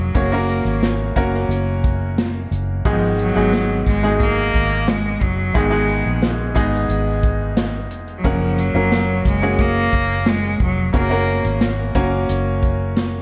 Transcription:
Already playing: fingered electric bass F1, cello F#3, upright piano A#3 C#4 F#4 G#4
0.15 fingered electric bass F#1, upright piano C#3 A#3 C#4 F#4 C#5, cello A#3, kick, closed hi-hat
0.32 upright piano A#3 C#4 F#4 A#4
0.49 closed hi-hat
0.65 fingered electric bass G#1, closed hi-hat
0.83 snare, closed hi-hat
1.16 fingered electric bass F#1, upright piano A#3 C#4 F#4 A#4, kick, closed hi-hat
1.34 snare
1.49 fingered electric bass F#1, closed hi-hat
1.84 kick, closed hi-hat
2.18 snare, closed hi-hat
2.51 fingered electric bass F#1, closed hi-hat
2.85 fingered electric bass G#1, upright piano G#2 D#3 G#3 B3 D#4 G#4, cello F3, kick, closed hi-hat
3.19 cello F#3, closed hi-hat
3.35 fingered electric bass G#1, upright piano G#3 B3 D#4 G#4
3.53 snare, closed hi-hat
3.87 fingered electric bass G#1, cello G#3, kick, closed hi-hat
4.03 upright piano B2 G#3 D#4 G#4, snare
4.20 cello A#3, kick, closed hi-hat
4.54 fingered electric bass G#1, kick, closed hi-hat
4.88 cello G#3, snare, closed hi-hat
5.21 fingered electric bass F#1, cello F#3, kick, closed hi-hat
5.54 fingered electric bass G#1, upright piano G#2 D#3 G#3 B3 D#4 G#4, cello G#3, kick, closed hi-hat
5.70 upright piano G#3 B3 D#4 G#4
5.89 closed hi-hat
6.06 fingered electric bass A#1
6.22 snare, closed hi-hat
6.55 fingered electric bass G#1, upright piano G#3 B3 D#4 G#4, kick, closed hi-hat
6.73 snare
6.89 fingered electric bass G#1, closed hi-hat
7.23 kick, closed hi-hat
7.57 snare, closed hi-hat
7.90 fingered electric bass F1, closed hi-hat
8.08 closed hi-hat
8.18 cello F#3
8.24 fingered electric bass F#1, upright piano C#3 A#3 C#4 A#4 F#5, cello F3, kick, closed hi-hat
8.58 cello F#3, closed hi-hat
8.74 fingered electric bass F#1, upright piano A#3 C#4 F#4 A#4
8.92 snare, closed hi-hat
9.25 fingered electric bass F#1, cello G#3, kick, closed hi-hat
9.42 upright piano A#3 C#4 F#4 G#4, snare
9.59 cello A#3, kick, closed hi-hat
9.93 fingered electric bass F#1, kick, closed hi-hat
10.26 cello G#3, snare, closed hi-hat
10.60 fingered electric bass F1, cello F#3, kick, closed hi-hat
10.93 fingered electric bass F#1, upright piano C#3 A#3 C#4 F#4 A#4, cello A#3, kick, closed hi-hat
11.10 upright piano A#3 C#4 F#4 A#4
11.27 closed hi-hat
11.44 fingered electric bass G#1, closed hi-hat
11.61 snare, closed hi-hat
11.95 fingered electric bass F#1, upright piano A#3 C#4 F#4 A#4, kick, closed hi-hat
12.29 fingered electric bass F#1, closed hi-hat
12.63 kick, closed hi-hat
12.96 snare, closed hi-hat

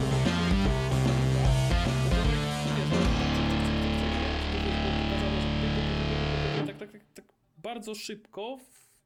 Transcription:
Already playing: distorted electric guitar C3
0.11 picked electric bass C2, distorted electric guitar C3, open hi-hat
0.25 picked electric bass F2, distorted electric guitar F3, snare, open hi-hat
0.50 picked electric bass G2, distorted electric guitar G3, kick, open hi-hat
0.65 picked electric bass C2, distorted electric guitar C3, kick, open hi-hat
0.91 picked electric bass C2, distorted electric guitar C3, open hi-hat
1.05 snare, open hi-hat
1.32 open hi-hat
1.45 picked electric bass C2, distorted electric guitar C3, kick, open hi-hat
1.70 picked electric bass F2, distorted electric guitar F3, kick, open hi-hat
1.85 picked electric bass C2, distorted electric guitar C3, snare, open hi-hat
2.11 picked electric bass F2, distorted electric guitar F3, kick, open hi-hat
2.24 picked electric bass D2, distorted electric guitar D3, kick, open hi-hat
2.51 open hi-hat
2.65 snare
2.91 picked electric bass F2, distorted electric guitar F3, snare
3.00 distorted electric guitar D2, snare
3.05 picked electric bass D1, distorted electric guitar A2 D3, kick, crash
4.12 cross-stick

